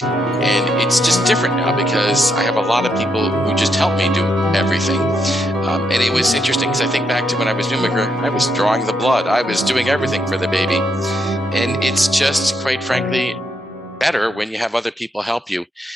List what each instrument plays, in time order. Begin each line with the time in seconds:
Already playing: cello B2
0.00 grand piano F#4, marimba F#5
0.11 pipe organ C#4, grand piano A#4, marimba D#5
0.16 oboe D#4
0.27 grand piano D#4
0.39 pipe organ C#3, marimba F#5
0.45 oboe D#4
0.55 grand piano A#4, marimba B4, glockenspiel C#6
0.68 pipe organ C#4, grand piano C#5, marimba C#5
0.74 oboe D#4
0.83 grand piano B4
0.96 marimba A#4, glockenspiel D#6
1.03 oboe D#4
1.10 pipe organ F#3, grand piano A#4, marimba A#5
1.23 pipe organ A#3, grand piano F#4, marimba F#5, glockenspiel F#6
1.32 oboe D#4
1.39 grand piano C#4
1.51 pipe organ C#4, marimba A#4, glockenspiel B5
1.62 pipe organ C#3, oboe D#4
1.66 grand piano F#4, marimba F#5
1.79 pipe organ C#4, grand piano A#4, marimba D#5
1.90 oboe D#4
1.94 grand piano D#4
2.07 pipe organ C#3, marimba F#5
2.21 oboe D#4, grand piano A#4, marimba B4, glockenspiel C#6
2.35 pipe organ C#4, marimba C#5, grand piano C#5
2.49 oboe D#4, grand piano B4
2.63 marimba A#4, glockenspiel D#6
2.77 pipe organ F#3, grand piano A#4, marimba A#5
2.90 cello G2, pipe organ G3, grand piano E4, oboe E4, marimba E5
3.05 grand piano C#4
3.18 pipe organ C#4, oboe E4, marimba G4, glockenspiel C#6
3.32 pipe organ C#3, grand piano E4, marimba E5
3.45 pipe organ C#4, oboe E4, grand piano G4, marimba D5
3.61 grand piano D4
3.74 marimba E5
3.78 oboe E4
3.87 grand piano G4, marimba B4, glockenspiel D6
4.02 pipe organ C#4, marimba C#5, grand piano C#5
4.07 oboe E4
4.17 grand piano B4
4.29 marimba G4, glockenspiel E6
4.36 oboe E4
4.43 pipe organ E3, grand piano G4, marimba G5
4.57 pipe organ G3, grand piano E4, marimba E5
4.64 oboe E4
4.72 grand piano C#4
4.85 pipe organ C#4, marimba G4, glockenspiel C#6
4.93 oboe E4
4.99 pipe organ C#3, grand piano E4, marimba E5
5.13 pipe organ C#4, grand piano G4, marimba D5
5.22 oboe E4
5.27 grand piano D4
5.40 marimba E5
5.51 oboe E4, grand piano G4, marimba B4, glockenspiel D6
5.68 pipe organ C#4, grand piano C#5, marimba C#5
5.80 oboe E4, grand piano B4
5.96 marimba G4, glockenspiel E6
6.10 pipe organ E3, grand piano G4, marimba G5
6.23 cello B2, pipe organ A#3, oboe D#4, grand piano F#4, marimba F#5
6.38 grand piano C#4
6.52 pipe organ C#4, oboe D#4, marimba A#4, glockenspiel B5
6.65 pipe organ C#3, grand piano F#4, marimba F#5
6.79 pipe organ C#4, oboe D#4, grand piano A#4, marimba D#5
6.93 grand piano D#4
7.07 oboe D#4, marimba F#5
7.21 grand piano A#4, marimba B4, glockenspiel C#6
7.34 pipe organ C#4, grand piano C#5, marimba C#5
7.38 oboe D#4
7.63 marimba A#4, glockenspiel D#6
7.69 oboe D#4
7.76 pipe organ F#3, grand piano A#4, marimba A#5
7.90 pipe organ A#3, grand piano F#4, marimba F#5
7.98 oboe D#4
8.05 grand piano C#4
8.18 pipe organ C#4, marimba A#4, glockenspiel B5
8.27 oboe D#4
8.32 pipe organ C#3, grand piano F#4, marimba F#5
8.46 pipe organ C#4, grand piano A#4, marimba D#5
8.56 oboe D#4
8.60 grand piano D#4
8.74 marimba F#5
8.87 oboe D#4, grand piano A#4, marimba B4, glockenspiel C#6
9.02 pipe organ C#4, marimba C#5, grand piano C#5
9.16 oboe D#4
9.30 marimba A#4, glockenspiel D#6
9.43 pipe organ F#3, grand piano A#4, marimba A#5
9.57 cello G2, pipe organ G3, grand piano E4, oboe E4, marimba E5
9.71 grand piano C#4
9.85 pipe organ C#4, oboe E4, marimba G4, glockenspiel C#6
9.99 pipe organ C#3, grand piano E4, marimba E5
10.13 pipe organ C#4, oboe E4, grand piano G4, marimba D5
10.27 grand piano D4
10.41 oboe E4, marimba E5
10.54 grand piano G4, marimba B4, glockenspiel D6
10.68 pipe organ C#4, grand piano C#5, marimba C#5
10.73 oboe E4
10.97 marimba G4
11.02 oboe E4
11.10 grand piano G4, marimba G5
11.24 pipe organ G3, grand piano E4, marimba E5
11.31 oboe E4
11.38 grand piano C#4
11.52 pipe organ C#4, marimba G4, glockenspiel C#6
11.61 oboe E4
11.66 pipe organ C#3, grand piano E4, marimba E5
11.80 pipe organ C#4, grand piano G4, marimba D5
11.90 oboe E4
11.94 grand piano D4
12.07 marimba E5
12.18 oboe E4, grand piano G4, marimba B4, glockenspiel D6
12.35 pipe organ C#4, marimba C#5, grand piano C#5
12.47 oboe E4
12.62 marimba G4
12.75 grand piano G4, marimba G5
12.90 cello B2, pipe organ F#3, grand piano F#4, marimba C#5, glockenspiel C#6